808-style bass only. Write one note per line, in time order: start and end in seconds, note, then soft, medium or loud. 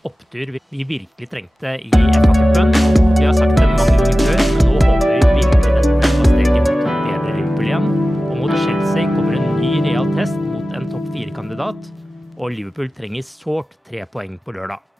1.93 2.22 D2 loud
2.24 2.93 D2 loud
2.96 3.55 D2 loud
3.57 3.87 E1 loud
3.88 4.57 E1 loud
4.60 4.80 E1 loud
4.81 5.00 E1 loud
5.22 5.51 B1 loud
5.52 6.22 B1 loud
6.24 6.57 B1 loud
6.55 6.65 C#2 loud